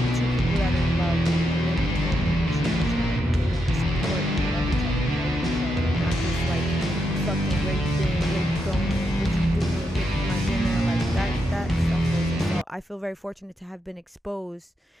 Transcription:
Already playing: B1 B2 B3
0.06 snare
0.38 E1 E2 E3, kick
0.56 E1 E2 E3, kick, crash
0.75 snare
1.25 snare, crash
1.77 G1 G2 G3, kick
1.95 crash
2.12 E1 E2 E3, kick
2.46 D2 D3 D4
2.64 A1 A2 A3, snare, crash
2.81 A#1 A#2 A#3, kick, snare
3.16 E1 E2
3.34 kick, crash
3.53 snare
3.68 E1 E2 E3, kick
4.03 G1 G2 G3, snare, crash
4.37 D2 D3 D4, kick
4.72 B1 B2 B3, kick, crash
5.06 D2 D3 D4
5.41 B1 B2 B3, snare
5.77 mid tom
5.94 E1 E2 E3, floor tom
6.11 E1 E2 E3, kick, crash
6.47 open hi-hat
6.81 G1 G2 G3, snare, open hi-hat
7.16 open hi-hat
7.50 D2 D3 D4, kick, open hi-hat
7.86 open hi-hat
8.03 E1 E2 E3, kick
8.21 snare, open hi-hat
8.55 E1 E2, open hi-hat
8.73 G1 G2 G3, kick
8.91 kick, open hi-hat
9.25 E1 E2 E3, kick, open hi-hat
9.43 E1 E2
9.60 snare, open hi-hat
9.95 G1 G2 G3, kick, open hi-hat
10.30 open hi-hat
10.48 A#1 A#2 A#3, kick
10.65 open hi-hat
11.00 E1 E2, snare, open hi-hat
11.17 B1 B2 B3, kick
11.35 E1 E2, open hi-hat
11.69 E1 E2 E3, kick, open hi-hat
12.04 open hi-hat
12.39 G1 G2 G3, snare, open hi-hat

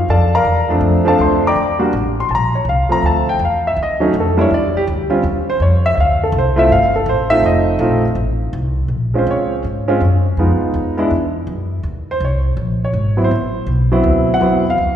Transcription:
0.09 F2 A4 D5 F5 A5
0.35 A#4 D5 F5 A#5
0.45 E2
0.69 F3 A3 C4 D4
0.81 F2
1.05 F3 A3 C4 D4 A4 D5 F5 A5
1.19 D2 C5 C6
1.47 D5 G5 A#5 D6
1.56 E2
1.79 G3 A#3 D4 F#4
1.93 A1
2.20 C6
2.29 A#1 A5
2.35 A#5
2.55 C#5
2.65 C2
2.69 F5
2.89 F3 A3 C4 F4 A#5, muted upright bass stroke
3.02 D2 A5
3.29 G5
3.39 E2
3.45 F5
3.67 E5
3.76 D#2
3.83 D#5
4.00 F#3 A3 C#4 D#4
4.05 F#4
4.14 F2
4.20 A4
4.37 G3 A#3 D4 E4 C#5
4.51 E2 D5
4.74 G4, muted upright bass stroke
4.87 D2
5.10 G3 C4 C#4 F4
5.23 D#2
5.50 C5
5.60 F2 C#5
5.86 E5
5.95 D2 E5
6.00 F5
6.24 A4
6.32 C2
6.38 C5
6.56 A3 C4 E4 F4 E5
6.69 G1 F5
6.96 A4
7.06 A1 C5
7.30 A3 C4 D#4 F4 E5
7.43 F1 D#5
7.79 A#1 A3 C4 D#4 F4
8.15 A1
8.53 C2
8.88 A#1
9.14 G#3 C4 C#4 F4
9.18 C5
9.27 C#2
9.31 C#5
9.64 G#2
9.88 G#3 C4 C#4 F4
10.01 F#2
10.37 F2 G#3 B3 D#4 F4
10.61 muted upright bass stroke
10.74 D#2
10.97 G#3 B3 D4 E4
11.11 E2
11.47 F#2
11.83 D#2
12.11 C5
12.20 C2
12.24 C#5
12.57 A#1
12.85 C#5
12.93 G#1
13.17 F#3 B3 C4 E4
13.24 C5
13.31 A1
13.66 B1
13.92 F#3 B3 C4 E4
14.03 D2
14.34 F#5
14.40 E2 F#3 B3 C4 E4
14.70 F5
14.78 C#2

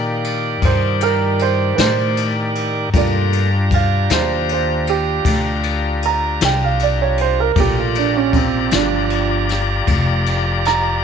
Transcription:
Already playing: A#2 D#3 G4 A#4 D5 F5
0.24 ride
0.62 G2 C5, kick, ride
1.01 A#4, ride
1.39 C5, ride
1.76 A2 B4, snare, ride
1.80 C5
2.17 ride
2.55 ride
2.94 G2 A3 A#3 D4 F4 G4 D5 A#5, kick, ride
3.33 ride
3.71 F5, kick, ride
4.10 D#2 C5, snare, ride
4.49 C5, ride
4.87 G4, ride
5.25 D2, kick, ride
5.63 ride
6.02 A#5, ride
6.41 C2, snare, ride
6.45 G5
6.64 F5
6.79 D5, ride
7.02 C#5
7.18 C5, ride
7.40 A#4
7.56 A#1 A3 A#3 F4 G4 D5 A#5, kick, ride
7.60 G4
7.78 F4
7.95 D4, ride
8.17 C#4
8.33 C4, kick, ride
8.71 G1 F3 D4, snare, ride
9.10 ride
9.49 snare, ride
9.87 F1, kick, ride
10.26 ride
10.65 A#5, snare, ride

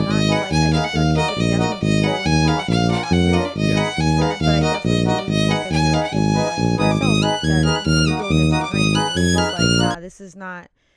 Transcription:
Already playing: D5
0.07 G#1 D#5
0.28 B3 D#4 G#4 B4 F#5
0.50 D#2 G#5
0.73 B3 D#4 G#4 B4 F5
0.85 F#5
0.94 D#2 F5
1.15 A#3 D#4 F#4 A#4 D#5
1.28 D5
1.37 A#1 D#5
1.58 A#3 D#4 F#4 A#4 D#5
1.72 D5
1.81 G#1 D#5
2.02 B3 D#4 G#4 B4 F#5
2.25 D#2 G#5
2.44 B3 D#4 G#4 B4 F5
2.59 F#5
2.67 A#1 F5
2.89 A#3 D4 F4 A#4 F#5
3.03 G#5
3.10 F2 F#5
3.32 A#3 D4 F4 A#4 D#5
3.45 D5
3.54 G#1 D#5
3.75 B3 D#4 G#4 B4 F#5
3.97 D#2 G#5
4.18 B3 D#4 G#4 B4 F5
4.30 F#5
4.40 D#2 F5
4.61 A#3 D#4 F#4 A#4 D#5
4.74 D5
4.84 A#1 D#5
5.05 A#3 D#4 F#4 A#4 D#5
5.19 D5
5.26 G#1 D#5
5.48 B3 D#4 G#4 B4 F#5
5.70 D#2 G#5
5.93 B3 D#4 G#4 B4 F5
6.03 F#5
6.12 G#1 G#5
6.34 B3 D#4 G#4 B4
6.57 A#1
6.77 G#1 B3 D#4 G#4 B4 D#6
6.91 D6
7.00 G#1 D#6
7.21 B3 D#4 G#4 B4 F#6
7.43 D#2 G#6
7.65 B3 D#4 G#4 B4 F6
7.76 F#6
7.85 D#2 F6
8.06 A#3 D#4 F#4 A#4 D#6
8.21 D6
8.29 D#2 D#6
8.51 A#3 D#4 F#4 A#4 D#6
8.63 D6
8.72 G#1 D#6
8.94 B3 D#4 G#4 B4 F#6
9.15 F2 G#6
9.35 B3 D#4 G#4 B4 F6
9.49 F#6
9.58 A#1 F6
9.78 A#3 D4 F4 A#4 F#6
9.91 G#6

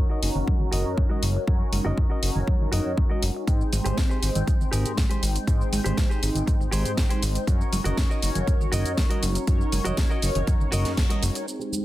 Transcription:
Already playing: C#4 D#4 F#4 A#4 C#5
0.09 F#4 A#4 D#5
0.22 F#1 C#4 D#4 F#4 A#4 C#5, open hi-hat
0.35 F#1, tambourine, low conga
0.47 F#2, muted clean electric guitar stroke, kick, tambourine, high conga
0.60 tambourine, low conga
0.72 F#1 C#4 D#4 F#4 A#4 C#5 D#5, open hi-hat, tambourine
0.85 F#2
0.97 F#2, kick
1.09 F#4 A#4 D#5, tambourine, high conga
1.22 F#1, open hi-hat, tambourine
1.35 muted clean electric guitar stroke, tambourine
1.47 F#2 C#4 D#4 F#4 A#4 C#5, kick
1.61 tambourine
1.72 F#1, open hi-hat, tambourine, high conga
1.85 F#1 F#4 A#4 D#5, tambourine, low conga
1.98 F#2, kick, tambourine
2.10 F#4 A#4 D#5
2.22 F#1 C#4 D#4 F#4 A#4 C#5, open hi-hat
2.35 F#1, tambourine, low conga
2.47 F#2, muted clean electric guitar stroke, kick, tambourine, high conga
2.61 F#1, tambourine, low conga
2.72 F#1 C#4 D#4 F#4 A#4 C#5 D#5, open hi-hat, tambourine
2.85 F#2
2.97 F#2, kick
3.10 F#4 A#4 D#5, tambourine, high conga
3.23 F#1, open hi-hat, tambourine
3.35 muted clean electric guitar stroke, tambourine
3.47 G#2 G#3 C4 D#4 C5 G5, kick, closed hi-hat, shaker
3.61 tambourine, shaker
3.73 G#1, open hi-hat, tambourine, high conga, shaker
3.84 G#1 G4 G#4 C5, closed hi-hat, tambourine, low conga, shaker
3.98 G#2, kick, snare, closed hi-hat, shaker
4.09 G4 G#4 C5, shaker
4.22 G#1 G#3 C4 D#4 C5 G5, open hi-hat, shaker
4.35 G#1, closed hi-hat, tambourine, low conga, shaker
4.47 G#2, muted clean electric guitar stroke, kick, closed hi-hat, tambourine, high conga, shaker
4.61 tambourine, low conga, shaker
4.71 G#1 G#3 C4 D#4 G4 G#4 A#4 C5 G5, open hi-hat, tambourine, shaker
4.86 G#2, closed hi-hat, shaker
4.97 G#2, kick, snare, closed hi-hat, shaker
5.09 G4 G#4 C5, closed hi-hat, tambourine, high conga, shaker
5.22 G#1, open hi-hat, tambourine, shaker
5.34 muted clean electric guitar stroke, closed hi-hat, tambourine, shaker
5.47 G#2 G#3 C4 D#4 C5 G5, kick, closed hi-hat, shaker
5.61 tambourine, shaker
5.72 G#1, open hi-hat, tambourine, high conga, shaker
5.84 G#1 G4 G#4 C5, closed hi-hat, tambourine, low conga, shaker
5.97 G#2, kick, snare, closed hi-hat, tambourine, shaker
6.09 G4 G#4 C5, shaker
6.22 G#1 G#3 C4 D#4 C5 G5, open hi-hat, tambourine, shaker
6.35 G#1, closed hi-hat, tambourine, low conga, shaker
6.46 G#2, muted clean electric guitar stroke, kick, closed hi-hat, tambourine, high conga, shaker
6.60 G#1, tambourine, low conga, shaker
6.71 G#1 G#3 C4 D#4 G4 G#4 C5 G5, open hi-hat, tambourine, shaker
6.85 G#2, closed hi-hat, shaker
6.97 G#2, kick, snare, closed hi-hat, shaker
7.09 G4 G#4 C5, closed hi-hat, tambourine, high conga, shaker
7.22 G#1, open hi-hat, tambourine, shaker
7.34 muted clean electric guitar stroke, closed hi-hat, tambourine, shaker
7.47 F#2 C#4 D#4 F#4 A#4 C#5, kick, closed hi-hat, shaker
7.60 tambourine, shaker
7.72 F#1, open hi-hat, tambourine, high conga, shaker
7.84 F#1 F#4 A#4 D#5, closed hi-hat, tambourine, low conga, shaker
7.97 F#2, kick, snare, closed hi-hat, tambourine, shaker
8.09 F#4 A#4 D#5, shaker
8.22 F#1 C#4 D#4 F#4 A#4 C#5, open hi-hat, tambourine, shaker
8.35 F#1, closed hi-hat, tambourine, low conga, shaker
8.47 F#2, muted clean electric guitar stroke, kick, closed hi-hat, tambourine, high conga, shaker
8.61 tambourine, low conga, shaker
8.72 F#1 C#4 D#4 F#4 A#4 C#5 D#5, open hi-hat, tambourine, shaker
8.85 F#2, closed hi-hat, shaker
8.97 F#2, kick, snare, closed hi-hat, shaker
9.10 F#4 A#4 D#5, closed hi-hat, tambourine, high conga, shaker
9.23 F#1, open hi-hat, tambourine, shaker
9.35 muted clean electric guitar stroke, closed hi-hat, tambourine, shaker
9.47 F#2 C#4 D#4 F#4 A#4 C#5, kick, closed hi-hat, tambourine, shaker
9.61 tambourine, shaker
9.72 F#1, open hi-hat, tambourine, high conga, shaker
9.84 F#1 F#4 A#4 D#5, closed hi-hat, tambourine, low conga, shaker
9.97 F#2, kick, snare, closed hi-hat, shaker
10.09 F#4 A#4 D#5, tambourine, shaker
10.22 F#1 C#4 D#4 F#4 A#4 C#5, open hi-hat, tambourine, shaker
10.35 F#1, closed hi-hat, tambourine, low conga, shaker
10.47 F#2, muted clean electric guitar stroke, kick, closed hi-hat, tambourine, high conga, shaker
10.60 F#1, tambourine, low conga, shaker
10.72 F#1 C#4 D#4 F#4 A#4 C#5 D#5, open hi-hat, tambourine, shaker
10.85 F#2, snare, closed hi-hat, shaker
10.97 F#2, kick, snare, open hi-hat, shaker
11.09 F#4 A#4 D#5, closed hi-hat, tambourine, high conga, shaker
11.22 F#1, open hi-hat, tambourine, shaker
11.34 muted clean electric guitar stroke, closed hi-hat, tambourine, shaker
11.47 G#3 C4 D#4 C5 G5, tambourine, shaker
11.59 G4 G#4 C5, shaker
11.72 tambourine, high conga, shaker

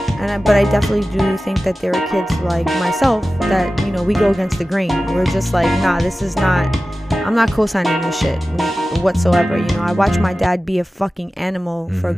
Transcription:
0.08 G#1, kick, closed hi-hat
0.28 closed hi-hat
0.45 C2 C4 D#4 G#4, closed hi-hat
0.63 C4 D#4 G#4, closed hi-hat
0.82 G#1, kick, cross-stick, closed hi-hat
1.02 closed hi-hat
1.19 C4 D#4 G#4, kick, closed hi-hat
1.38 closed hi-hat
1.56 kick, closed hi-hat
1.75 closed hi-hat
1.92 D#4 F#4 A#4, closed hi-hat
2.11 D#4 F#4 A#4
2.30 D#2, kick, cross-stick, closed hi-hat
2.50 closed hi-hat
2.66 D#4 F#4 A#4, open hi-hat
2.85 D#4 F#4 A#4, closed hi-hat
3.04 kick, closed hi-hat
3.22 F1, closed hi-hat
3.40 G#1 G#3 C4 F4, closed hi-hat
3.59 G#3 C4 F4, closed hi-hat
3.78 G#1, kick, cross-stick, closed hi-hat
3.97 closed hi-hat
4.14 F#1 G#3 C4 F4, kick, closed hi-hat
4.33 closed hi-hat
4.52 kick, closed hi-hat
4.72 closed hi-hat
4.88 G#1 C#4 F4 A#4, closed hi-hat
5.07 C#4 F4 A#4, closed hi-hat
5.26 A#1, kick, cross-stick, closed hi-hat
5.46 closed hi-hat
5.63 F#1 C#4 F4 A#4, open hi-hat
5.81 C#4 F4 A#4, closed hi-hat
6.00 kick, closed hi-hat
6.19 G#1, closed hi-hat
6.36 C2 C4 D#4 G#4, closed hi-hat
6.56 C4 D#4 G#4
6.73 G#1, kick, cross-stick, closed hi-hat
6.92 closed hi-hat
7.10 C4 D#4 G#4, kick, closed hi-hat
7.48 kick, closed hi-hat
7.67 closed hi-hat
7.84 D#4 F#4 A#4, closed hi-hat
8.03 D#4 F#4 A#4, closed hi-hat
8.21 D#2, kick, cross-stick, closed hi-hat
8.41 closed hi-hat
8.58 D#4 F#4 A#4, open hi-hat
8.77 D#4 F#4 A#4
8.95 kick, closed hi-hat
9.14 F2, closed hi-hat
9.32 G#2 G#3 C4 F4, closed hi-hat
9.51 G#3 C4 F4
9.69 G#2, kick, cross-stick, closed hi-hat
9.88 closed hi-hat
10.06 F2 G#3 C4 F4, kick, closed hi-hat
10.25 closed hi-hat
10.43 kick

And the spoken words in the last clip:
And I, but I definitely do think that there are kids like myself that you know we go against the grain. We're just like, nah, this is not. I'm not co-signing this shit whatsoever. You know, I watched my dad be a fucking animal for a Mhm.